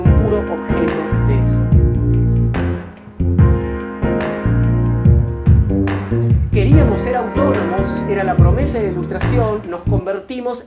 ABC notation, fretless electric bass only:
X:1
M:4/4
L:1/16
Q:"Swing 16ths" 1/4=72
K:Bbmix
V:1 name="Fretless electric bass" clef=bass
B,,, z2 E,, z B,,,2 z B,,, B,,,2 z F,, z2 F,, | z3 E,, z B,,,2 z B,, z A,,, G,, z B,, z B,,, | E,, z2 G,, z E,,2 z E,, E,,2 z B,,, z2 B,,, |]